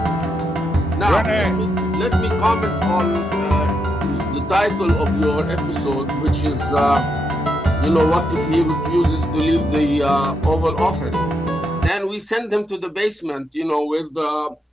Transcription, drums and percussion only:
0.05 pandeiro, tamborim, low agogo, shaker, surdo
0.23 pandeiro, tamborim, shaker
0.39 pandeiro
0.56 pandeiro, tamborim, low agogo, shaker
0.74 pandeiro, shaker, surdo
0.92 pandeiro, tamborim, shaker
1.08 pandeiro, high agogo, surdo
1.25 pandeiro, tamborim, shaker
1.44 pandeiro, tamborim, low agogo, shaker, surdo
1.62 pandeiro, shaker
1.77 pandeiro, tamborim, low agogo, shaker
1.94 pandeiro, low agogo, shaker
2.13 pandeiro, high agogo, shaker, surdo
2.31 pandeiro, tamborim, shaker
2.46 pandeiro, tamborim, high agogo
2.63 pandeiro, shaker
2.82 pandeiro, tamborim, low agogo, shaker, surdo
3.00 pandeiro, tamborim, shaker
3.15 pandeiro
3.32 pandeiro, tamborim, low agogo, shaker
3.51 pandeiro, shaker, surdo
3.69 pandeiro, tamborim, shaker
3.84 pandeiro, high agogo
4.01 pandeiro, tamborim, shaker
4.20 pandeiro, tamborim, low agogo, shaker, surdo
4.38 pandeiro, shaker
4.53 pandeiro, tamborim, low agogo, shaker
4.70 pandeiro, low agogo, shaker
4.89 pandeiro, high agogo, shaker, surdo
5.06 pandeiro, tamborim, shaker
5.22 pandeiro, tamborim, high agogo
5.39 pandeiro, shaker
5.58 pandeiro, tamborim, low agogo, shaker, surdo
5.76 pandeiro, tamborim, shaker
5.92 pandeiro
6.09 pandeiro, tamborim, low agogo, shaker
6.27 pandeiro, shaker, surdo
6.46 pandeiro, tamborim, shaker
6.61 pandeiro, high agogo
6.78 pandeiro, tamborim, shaker
6.97 pandeiro, tamborim, low agogo, shaker, surdo
7.14 pandeiro, shaker
7.30 pandeiro, tamborim, low agogo
7.47 pandeiro, low agogo, shaker
7.66 pandeiro, high agogo, shaker, surdo
7.84 pandeiro, tamborim, shaker
8.00 pandeiro, tamborim, high agogo
8.17 pandeiro, shaker
8.35 pandeiro, shaker, surdo
8.53 pandeiro, tamborim, shaker
8.69 pandeiro
8.85 pandeiro, tamborim, shaker, surdo
9.04 pandeiro, tamborim, shaker, surdo
9.23 pandeiro, tamborim, shaker
9.39 pandeiro, shaker
9.55 pandeiro, shaker, surdo
9.74 pandeiro, tamborim, shaker, surdo
9.92 pandeiro, shaker
10.08 pandeiro, tamborim, shaker
10.25 pandeiro, tamborim, shaker, surdo
10.43 pandeiro, shaker, surdo
10.61 pandeiro, shaker
10.78 pandeiro, tamborim
10.94 pandeiro, shaker, surdo
11.13 pandeiro, shaker, surdo
11.31 pandeiro, tamborim, shaker
11.47 pandeiro
11.64 pandeiro, tamborim, shaker, surdo
11.83 pandeiro, tamborim, shaker, surdo

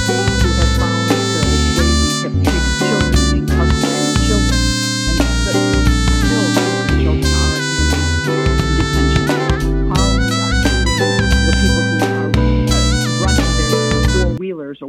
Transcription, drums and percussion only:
0.06 closed hi-hat
0.28 kick
0.39 kick, closed hi-hat
0.62 kick, snare
0.75 closed hi-hat
1.08 finger snap, snare, closed hi-hat
1.43 kick, crash
1.76 closed hi-hat
2.10 closed hi-hat
2.45 finger snap, snare, closed hi-hat
2.79 closed hi-hat
3.01 kick
3.12 kick, closed hi-hat
3.48 snare, closed hi-hat
3.70 kick
3.81 finger snap, snare, closed hi-hat
4.15 kick, open hi-hat
4.49 closed hi-hat
4.83 closed hi-hat
5.17 finger snap, snare, closed hi-hat
5.52 closed hi-hat
5.73 kick
5.85 kick, closed hi-hat
6.08 kick, snare
6.21 snare, closed hi-hat
6.54 finger snap, snare, closed hi-hat
6.89 kick, crash
7.22 closed hi-hat
7.56 closed hi-hat
7.90 finger snap, snare, closed hi-hat
8.24 closed hi-hat
8.46 kick
8.58 kick, closed hi-hat
8.80 kick
8.93 closed hi-hat
9.16 kick
9.27 finger snap, snare, closed hi-hat
9.50 kick
9.60 closed hi-hat
9.95 kick, closed hi-hat
10.28 closed hi-hat
10.63 finger snap, snare, closed hi-hat
10.97 closed hi-hat
11.19 kick
11.31 kick, closed hi-hat
11.53 kick, snare
11.66 closed hi-hat
11.99 finger snap, snare, closed hi-hat
12.34 kick, crash
12.67 closed hi-hat
13.01 closed hi-hat
13.36 finger snap, snare, closed hi-hat
13.69 closed hi-hat
13.91 kick
14.03 kick, closed hi-hat

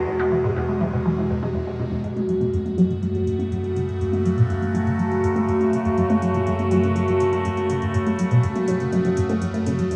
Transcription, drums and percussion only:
2.04 closed hi-hat
2.17 closed hi-hat
2.29 closed hi-hat, high tom
2.41 closed hi-hat
2.54 closed hi-hat
2.66 closed hi-hat
2.78 closed hi-hat
2.91 closed hi-hat, high tom
3.03 closed hi-hat
3.15 closed hi-hat
3.27 closed hi-hat
3.40 closed hi-hat
3.52 closed hi-hat, high tom
3.64 closed hi-hat
3.76 closed hi-hat
3.89 closed hi-hat
4.01 closed hi-hat
4.13 closed hi-hat, high tom
4.26 closed hi-hat
4.38 closed hi-hat
4.50 closed hi-hat
4.62 closed hi-hat
4.75 closed hi-hat, high tom
4.87 closed hi-hat
4.99 closed hi-hat
5.12 closed hi-hat
5.24 closed hi-hat
5.36 closed hi-hat, high tom
5.49 closed hi-hat
5.61 closed hi-hat
5.73 closed hi-hat
5.85 closed hi-hat
5.98 closed hi-hat, high tom
6.10 closed hi-hat
6.22 closed hi-hat
6.34 closed hi-hat
6.47 closed hi-hat
6.59 closed hi-hat, high tom
6.71 closed hi-hat
6.84 closed hi-hat
6.96 closed hi-hat
7.08 closed hi-hat
7.20 closed hi-hat, high tom
7.33 closed hi-hat
7.45 closed hi-hat
7.57 closed hi-hat
7.70 closed hi-hat
7.82 closed hi-hat, high tom
7.94 closed hi-hat
8.07 closed hi-hat
8.19 closed hi-hat
8.31 closed hi-hat
8.43 closed hi-hat, high tom
8.56 closed hi-hat
8.68 closed hi-hat
8.80 closed hi-hat
8.93 closed hi-hat
9.05 closed hi-hat, high tom
9.17 closed hi-hat
9.29 closed hi-hat
9.42 closed hi-hat
9.54 closed hi-hat
9.66 closed hi-hat, high tom
9.79 closed hi-hat
9.91 closed hi-hat

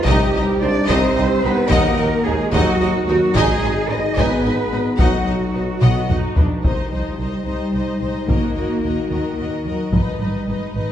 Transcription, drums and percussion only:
0.05 taiko
0.89 taiko
1.71 taiko
2.54 taiko
3.35 taiko
4.17 taiko
4.99 taiko
5.81 taiko mid
6.09 taiko low-mid
6.36 taiko low
6.64 taiko
8.28 taiko
9.93 taiko

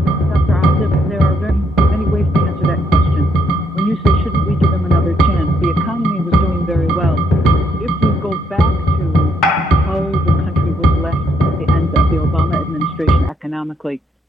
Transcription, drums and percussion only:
0.06 taiko low-mid, taiko mid, taiko high, high woodblock
0.20 taiko low-mid, taiko mid
0.35 taiko, taiko low-mid, taiko mid, high woodblock
0.49 taiko low-mid, taiko mid, taiko high
0.62 taiko low-mid, taiko mid, taiko high, high woodblock
0.77 taiko low-mid, taiko mid
0.92 taiko low-mid, taiko mid
1.06 taiko high
1.20 taiko low-mid, taiko mid, taiko high, high woodblock
1.49 taiko
1.63 taiko high
1.78 taiko, taiko low-mid, taiko mid, taiko high, high woodblock
2.06 taiko low-mid, taiko mid, taiko high
2.20 taiko low-mid, taiko mid
2.35 taiko low-mid, taiko mid, taiko high, high woodblock
2.63 taiko low-mid, taiko mid, taiko high, high woodblock
2.78 taiko high
2.92 taiko, taiko low-mid, taiko mid, taiko high, high woodblock
3.06 taiko low-mid, taiko mid
3.20 taiko low-mid, taiko mid, taiko high
3.34 taiko low-mid, taiko mid, taiko high, high woodblock
3.49 taiko high, high woodblock
3.77 taiko high, high woodblock
3.91 taiko high
4.05 taiko, taiko low-mid, taiko mid, taiko high, high woodblock
4.34 taiko low-mid, taiko mid, taiko high, high woodblock
4.48 taiko low-mid, taiko mid
4.62 taiko low-mid, taiko mid, taiko high, high woodblock
4.90 taiko low-mid, taiko mid, taiko high, high woodblock
5.05 taiko high
5.19 taiko, taiko low-mid, taiko mid, taiko high, high woodblock
5.33 taiko low-mid, taiko mid
5.47 taiko low-mid, taiko mid, taiko high
5.61 taiko low-mid, taiko mid, taiko high, high woodblock
5.76 taiko high, high woodblock
6.04 taiko high, high woodblock
6.19 taiko high
6.32 taiko, taiko low-mid, taiko mid, taiko high, high woodblock
6.61 taiko high
6.75 taiko low-mid, taiko mid
6.89 taiko high, high woodblock
7.03 taiko low-mid, taiko mid
7.17 taiko high, high woodblock
7.31 taiko low-mid, taiko mid, taiko high
7.45 taiko, taiko low-mid, taiko mid, taiko high, high woodblock
7.74 taiko high
7.88 taiko high, high woodblock
8.02 taiko low-mid, taiko mid, taiko high, high woodblock
8.31 taiko high, high woodblock
8.58 taiko, taiko low-mid, taiko mid, taiko high, high woodblock
8.87 taiko low-mid, taiko mid, taiko high, high woodblock
9.00 taiko low-mid, taiko mid
9.15 taiko low-mid, taiko mid, taiko high, high woodblock
9.43 taiko rim, taiko high, high woodblock
9.57 taiko high
9.71 taiko, taiko low-mid, taiko mid, taiko high, high woodblock
10.00 taiko high
10.14 taiko low-mid, taiko mid, taiko high, high woodblock
10.28 taiko low-mid, taiko mid, taiko high, high woodblock
10.56 taiko low-mid, taiko mid, taiko high, high woodblock
10.70 taiko high
10.84 taiko, taiko low-mid, taiko mid, taiko high, high woodblock
11.12 taiko low-mid, taiko mid, taiko high, high woodblock
11.26 taiko low-mid, taiko mid
11.41 taiko low-mid, taiko mid, taiko high, high woodblock
11.68 taiko low-mid, taiko mid, taiko high, high woodblock
11.83 taiko high
11.96 taiko, taiko low-mid, taiko mid, taiko high, high woodblock
12.10 taiko low-mid, taiko mid
12.24 taiko low-mid, taiko mid, taiko high
12.38 taiko low-mid, taiko mid, taiko high, high woodblock
12.52 taiko high, high woodblock
12.80 taiko high, high woodblock
13.07 taiko, taiko low-mid, taiko mid, taiko high, high woodblock

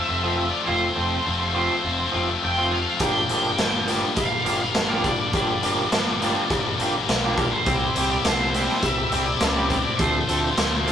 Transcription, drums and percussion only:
3.00 kick, closed hi-hat
3.29 closed hi-hat
3.58 snare, closed hi-hat
3.88 closed hi-hat
4.16 kick, closed hi-hat
4.46 closed hi-hat
4.75 snare, closed hi-hat
5.04 kick, closed hi-hat
5.33 kick, closed hi-hat
5.63 closed hi-hat
5.92 snare, closed hi-hat
6.22 snare, closed hi-hat
6.50 kick, closed hi-hat
6.80 closed hi-hat
7.09 snare, closed hi-hat
7.37 kick, closed hi-hat
7.66 kick, closed hi-hat
7.96 closed hi-hat
8.25 snare, closed hi-hat
8.54 snare, closed hi-hat
8.69 snare
8.83 kick, closed hi-hat
9.12 closed hi-hat
9.40 snare, closed hi-hat
9.70 kick, closed hi-hat
9.99 kick, closed hi-hat
10.29 closed hi-hat
10.57 snare, closed hi-hat
10.88 closed hi-hat

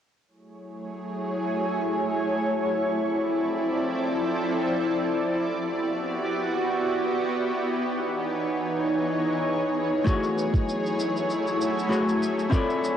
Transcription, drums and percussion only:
10.07 kick, cabasa
10.24 cabasa
10.38 cabasa
10.54 kick, cabasa
10.69 cabasa
10.86 cabasa
10.99 cabasa
11.16 cabasa
11.30 cabasa
11.47 cabasa
11.61 cabasa
11.79 cabasa
11.92 cabasa
12.08 cabasa
12.22 cabasa
12.39 cabasa
12.52 kick, cabasa
12.70 cabasa
12.84 cabasa

